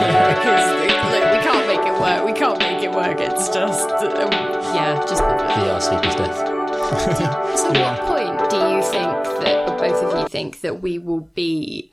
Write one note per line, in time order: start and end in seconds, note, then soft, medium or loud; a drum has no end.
0.03 0.33 D4 medium
0.03 0.33 F#4 medium
0.03 0.33 A4 medium
0.03 0.33 C#5 medium
0.03 0.33 E5 loud
0.03 closed hi-hat medium
0.14 0.32 F#5 medium
0.25 closed hi-hat medium
0.35 0.44 D4 loud
0.35 0.44 F#4 medium
0.35 0.44 A4 medium
0.35 0.44 C#5 medium
0.35 0.44 A5 loud
0.35 closed hi-hat medium
0.46 0.65 D4 medium
0.46 0.65 F#4 medium
0.46 0.65 A4 medium
0.46 0.65 C#5 medium
0.46 0.65 E5 loud
0.46 0.69 F#5 loud
0.46 closed hi-hat medium
0.57 snare soft
0.67 0.83 D4 medium
0.67 0.83 F#4 medium
0.67 0.83 A4 medium
0.67 0.83 C#5 medium
0.67 0.83 E5 loud
0.67 open hi-hat loud
0.73 closed hi-hat medium
0.79 closed hi-hat soft
0.84 closed hi-hat medium
0.89 0.98 D4 loud
0.89 0.98 F#4 medium
0.89 0.98 A4 medium
0.89 0.98 C#5 medium
0.89 0.98 F#5 loud
0.89 snare loud
0.89 closed hi-hat medium
1.00 1.08 D4 medium
1.00 1.08 F#4 medium
1.00 1.08 A4 medium
1.00 1.08 C#5 medium
1.00 1.08 F#5 medium
1.10 1.19 D4 medium
1.10 1.19 F#4 medium
1.10 1.19 A4 medium
1.10 1.19 C#5 medium
1.10 1.19 A5 loud
1.10 closed hi-hat medium
1.21 1.30 D4 medium
1.21 1.30 F#4 medium
1.21 1.30 A4 medium
1.21 1.30 C#5 medium
1.21 1.33 E5 medium
1.21 1.30 F#5 medium
1.21 closed hi-hat medium
1.32 1.51 D4 medium
1.32 1.51 F#4 medium
1.32 1.51 A4 medium
1.32 1.51 C#5 medium
1.32 1.51 A5 medium
1.32 closed hi-hat medium
1.53 1.72 D4 medium
1.53 1.72 F#4 medium
1.53 1.72 A4 medium
1.53 1.72 C#5 medium
1.53 1.72 E5 medium
1.53 snare medium
1.53 closed hi-hat medium
1.59 closed hi-hat medium
1.64 closed hi-hat medium
1.69 5.14 E3 medium
1.69 closed hi-hat medium
1.74 8.37 E1 medium
1.74 10.27 D3 medium
1.74 8.35 G3 medium
1.74 8.35 A3 medium
1.74 5.15 D4 medium
1.74 2.04 D4 medium
1.74 2.04 F#4 medium
1.74 5.15 F#4 medium
1.74 2.04 G4 medium
1.74 5.16 G4 medium
1.74 2.04 A4 medium
1.74 5.16 A4 medium
1.74 2.04 E5 medium
1.74 8.35 F#5 medium
1.74 closed hi-hat medium
1.96 closed hi-hat medium
2.07 2.15 D4 medium
2.07 2.15 F#4 medium
2.07 2.15 G4 medium
2.07 2.15 A4 medium
2.07 2.15 G5 medium
2.07 snare soft
2.07 closed hi-hat medium
2.17 2.36 D4 medium
2.17 2.36 F#4 medium
2.17 2.36 G4 medium
2.17 2.36 A4 medium
2.17 2.36 E5 medium
2.17 closed hi-hat medium
2.39 2.54 D4 medium
2.39 2.54 F#4 medium
2.39 2.54 G4 medium
2.39 2.54 A4 medium
2.39 2.54 E5 medium
2.39 closed hi-hat soft
2.44 closed hi-hat medium
2.50 closed hi-hat soft
2.55 closed hi-hat medium
2.60 2.70 D4 medium
2.60 2.70 F#4 medium
2.60 2.70 G4 medium
2.60 2.70 A4 medium
2.60 2.70 F#5 loud
2.60 snare loud
2.60 closed hi-hat medium
2.71 2.86 D4 medium
2.71 2.86 F#4 medium
2.71 2.86 G4 medium
2.71 2.86 A4 medium
2.71 2.86 F#5 medium
2.82 closed hi-hat medium
2.93 3.01 D4 medium
2.93 3.01 F#4 medium
2.93 3.01 G4 medium
2.93 3.01 A4 medium
2.93 3.01 E5 loud
2.93 closed hi-hat medium
3.03 3.22 D4 medium
3.03 3.22 F#4 medium
3.03 3.22 G4 medium
3.03 3.22 A4 medium
3.03 3.22 D5 medium
3.03 closed hi-hat medium
3.25 3.34 D4 medium
3.25 3.34 F#4 medium
3.25 3.34 G4 medium
3.25 3.34 A4 medium
3.25 3.34 F#5 medium
3.25 closed hi-hat soft
3.30 closed hi-hat medium
3.35 3.44 D4 medium
3.35 3.44 F#4 medium
3.35 3.44 G4 medium
3.35 3.44 A4 medium
3.35 3.44 D5 medium
3.35 closed hi-hat soft
3.41 closed hi-hat medium
3.46 3.76 D4 medium
3.46 3.76 F#4 medium
3.46 3.76 G4 medium
3.46 3.76 A4 medium
3.46 3.76 E5 loud
3.46 closed hi-hat medium
3.68 closed hi-hat medium
3.78 3.86 D4 medium
3.78 3.86 F#4 medium
3.78 3.86 G4 medium
3.78 3.86 A4 medium
3.78 3.86 G5 medium
3.78 closed hi-hat medium
3.89 4.08 D4 medium
3.89 4.08 F#4 medium
3.89 4.08 G4 medium
3.89 4.08 A4 medium
3.89 4.08 E5 medium
3.89 closed hi-hat medium
4.10 4.25 D4 medium
4.10 4.25 F#4 medium
4.10 4.25 G4 medium
4.10 4.25 A4 medium
4.10 4.25 E5 medium
4.10 closed hi-hat soft
4.16 closed hi-hat medium
4.21 closed hi-hat soft
4.27 closed hi-hat medium
4.32 4.41 D4 medium
4.32 4.41 F#4 medium
4.32 4.41 G4 medium
4.32 4.41 A4 medium
4.32 4.41 F#5 loud
4.32 snare loud
4.32 closed hi-hat medium
4.43 4.58 D4 medium
4.43 4.58 F#4 medium
4.43 4.58 G4 medium
4.43 4.57 A4 medium
4.43 4.57 F#5 medium
4.53 closed hi-hat medium
4.64 4.72 D4 medium
4.64 4.72 F#4 medium
4.64 4.72 G4 medium
4.64 4.72 A4 medium
4.64 4.72 E5 loud
4.64 closed hi-hat medium
4.75 4.94 D4 medium
4.75 4.94 F#4 medium
4.75 4.94 G4 medium
4.75 4.94 A4 medium
4.75 4.94 D5 loud
4.75 closed hi-hat medium
4.96 5.05 D4 medium
4.96 5.05 F#4 medium
4.96 5.05 G4 medium
4.96 5.05 A4 medium
4.96 5.05 F#5 medium
4.96 closed hi-hat soft
5.02 closed hi-hat medium
5.07 5.15 D4 medium
5.07 5.15 F#4 medium
5.07 5.15 G4 medium
5.07 5.15 A4 medium
5.07 5.15 D5 medium
5.07 closed hi-hat soft
5.12 8.35 E3 medium
5.12 closed hi-hat medium
5.17 8.35 D4 medium
5.17 5.47 D4 medium
5.17 5.47 F#4 medium
5.17 8.36 F#4 medium
5.17 5.47 G4 medium
5.17 8.37 G4 medium
5.17 5.47 A4 medium
5.17 8.37 A4 medium
5.17 5.47 E5 medium
5.17 closed hi-hat medium
5.39 closed hi-hat medium
5.50 5.58 D4 medium
5.50 5.58 F#4 medium
5.50 5.58 G4 medium
5.50 5.58 A4 medium
5.50 5.58 G5 loud
5.50 snare soft
5.50 closed hi-hat medium
5.60 5.79 D4 medium
5.60 5.79 F#4 medium
5.60 5.79 G4 medium
5.60 5.79 A4 medium
5.60 5.79 E5 medium
5.60 closed hi-hat medium
5.82 5.97 D4 medium
5.82 5.97 F#4 medium
5.82 5.97 G4 medium
5.82 5.97 A4 medium
5.82 5.97 E5 medium
5.82 closed hi-hat soft
5.87 closed hi-hat medium
5.93 closed hi-hat soft
5.98 closed hi-hat medium
6.03 6.12 D4 loud
6.03 6.13 F#4 medium
6.03 6.13 G4 medium
6.03 6.12 A4 medium
6.03 6.13 F#5 loud
6.03 snare loud
6.03 closed hi-hat medium
6.14 6.29 D4 medium
6.14 6.29 F#4 medium
6.14 6.29 G4 medium
6.14 6.29 A4 medium
6.14 6.29 F#5 medium
6.25 closed hi-hat medium
6.36 6.44 D4 medium
6.36 6.44 F#4 medium
6.36 6.44 G4 medium
6.36 6.44 A4 medium
6.36 6.44 E5 loud
6.36 closed hi-hat medium
6.46 6.65 D4 medium
6.46 6.65 F#4 medium
6.46 6.65 G4 medium
6.46 6.65 A4 medium
6.46 6.65 D5 loud
6.46 closed hi-hat medium
6.68 6.77 D4 medium
6.68 6.77 F#4 medium
6.68 6.77 G4 medium
6.68 6.77 A4 medium
6.68 6.77 F#5 medium
6.68 closed hi-hat soft
6.73 closed hi-hat medium
6.78 6.87 D4 medium
6.78 6.87 F#4 medium
6.78 6.87 G4 medium
6.78 6.87 A4 medium
6.78 6.87 D5 medium
6.78 closed hi-hat soft
6.84 closed hi-hat medium
6.89 7.19 D4 medium
6.89 7.19 F#4 medium
6.89 7.19 G4 medium
6.89 7.19 A4 medium
6.89 7.19 E5 loud
6.89 closed hi-hat medium
7.10 closed hi-hat medium
7.21 7.29 D4 medium
7.21 7.29 F#4 medium
7.21 7.29 G4 medium
7.21 7.29 A4 medium
7.21 7.29 G5 loud
7.21 closed hi-hat medium
7.32 7.51 D4 medium
7.32 7.51 F#4 medium
7.32 7.51 G4 medium
7.32 7.51 A4 medium
7.32 7.51 E5 medium
7.32 closed hi-hat medium
7.53 7.68 D4 medium
7.53 7.68 F#4 medium
7.53 7.68 G4 medium
7.53 7.68 A4 medium
7.53 7.68 E5 loud
7.53 closed hi-hat soft
7.59 closed hi-hat medium
7.64 closed hi-hat soft
7.69 closed hi-hat medium
7.75 7.84 D4 medium
7.75 7.84 F#4 medium
7.75 7.84 G4 medium
7.75 7.84 A4 medium
7.75 7.84 F#5 loud
7.75 snare loud
7.75 closed hi-hat medium
7.86 7.94 D4 medium
7.86 7.94 F#4 medium
7.86 7.94 G4 medium
7.86 7.94 A4 medium
7.86 7.94 F#5 medium
7.96 8.04 D4 medium
7.96 8.04 F#4 medium
7.96 8.04 G4 medium
7.96 8.04 A4 medium
7.96 8.04 G5 medium
7.96 closed hi-hat medium
8.07 8.16 D4 medium
8.07 8.16 F#4 medium
8.07 8.16 G4 medium
8.07 8.16 A4 medium
8.07 8.16 F#5 medium
8.07 closed hi-hat medium
8.18 8.36 D4 medium
8.18 8.37 F#4 medium
8.18 8.36 G4 medium
8.18 8.36 A4 medium
8.18 8.36 G5 medium
8.18 closed hi-hat medium
8.37 10.27 E1 medium
8.37 10.09 B3 medium
8.37 10.27 D4 medium
8.37 8.58 D4 medium
8.37 10.27 G4 medium
8.37 8.58 G4 medium
8.37 8.58 A4 medium
8.37 8.58 B4 medium
8.37 8.58 D5 medium
8.37 closed hi-hat soft
8.41 10.27 A4 medium
8.41 closed hi-hat medium
8.50 closed hi-hat soft
8.55 closed hi-hat medium
8.60 8.90 D4 medium
8.60 8.90 G4 medium
8.60 8.90 A4 medium
8.60 8.90 B4 medium
8.60 8.72 E5 medium
8.60 8.90 E5 medium
8.60 closed hi-hat medium
8.82 closed hi-hat medium
8.93 9.01 D4 medium
8.93 9.01 G4 medium
8.93 9.01 A4 medium
8.93 9.01 B4 medium
8.93 9.01 G5 loud
8.93 snare soft
8.93 closed hi-hat medium
9.03 9.22 D4 medium
9.03 9.22 G4 medium
9.03 9.22 A4 medium
9.03 9.22 B4 medium
9.03 9.22 E5 medium
9.03 closed hi-hat medium
9.25 9.40 D4 medium
9.25 9.40 G4 medium
9.25 9.40 A4 medium
9.25 9.40 B4 medium
9.25 9.40 E5 medium
9.25 closed hi-hat soft
9.30 closed hi-hat medium
9.36 closed hi-hat soft
9.41 closed hi-hat medium
9.46 9.55 D4 loud
9.46 9.55 G4 medium
9.46 9.55 A4 medium
9.46 9.55 B4 medium
9.46 9.58 D5 medium
9.46 9.55 F#5 loud
9.46 snare loud
9.46 closed hi-hat medium
9.57 9.72 D4 medium
9.57 9.72 G4 medium
9.57 9.72 A4 medium
9.57 9.72 B4 medium
9.57 9.72 F#5 medium
9.68 10.12 B4 loud
9.68 closed hi-hat medium
9.78 9.86 D4 medium
9.78 9.86 G4 medium
9.78 9.86 A4 medium
9.78 9.86 B4 medium
9.78 9.86 E5 medium
9.78 closed hi-hat medium
9.89 10.08 D4 medium
9.89 10.08 G4 medium
9.89 10.08 A4 medium
9.89 10.08 B4 medium
9.89 10.08 D5 loud
9.89 closed hi-hat medium
10.10 10.20 D4 medium
10.10 10.20 G4 medium
10.10 10.20 A4 medium
10.10 10.20 B4 medium
10.10 10.27 C#5 medium
10.10 10.27 E5 medium
10.10 10.20 F#5 medium
10.10 closed hi-hat soft
10.16 closed hi-hat medium
10.21 10.27 D4 medium
10.21 10.27 G4 medium
10.21 10.27 A4 medium
10.21 10.27 B4 medium
10.21 10.27 D5 medium
10.21 closed hi-hat soft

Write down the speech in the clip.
you because like we can't make it work. We can't make it work. It's just uh, yeah, just VR sleep is death. so, what point do you think that both of you think that we will be